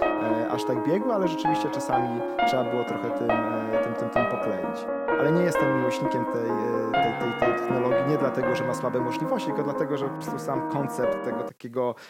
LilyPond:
\new Staff \with { instrumentName = "Grand piano" } { \time 12/8 \key aes \major \tempo 4. = 42 << { ees''4. aes''8 g''8 f''4 ees''8 des''8 ees''4 bes'8 | c''4. f''8 ees''8 des''8 c''4. r4 des''8 | } \\ { aes,16 ees'16 aes'16 ees'16 c'16 ees'16 aes,16 des'16 f'16 des'16 bes16 des'16 g,16 des'16 ees'16 des'16 bes16 des'16 g16 des'16 bes16 des'16 ees'16 des'16 | aes,16 c'16 ees'16 c'16 aes16 c'16 des,16 bes16 f'16 bes16 f16 bes16 ees,16 c'16 ees'16 c'16 aes16 c'16 ees,16 bes16 ees'16 bes16 g16 bes16 | } >> }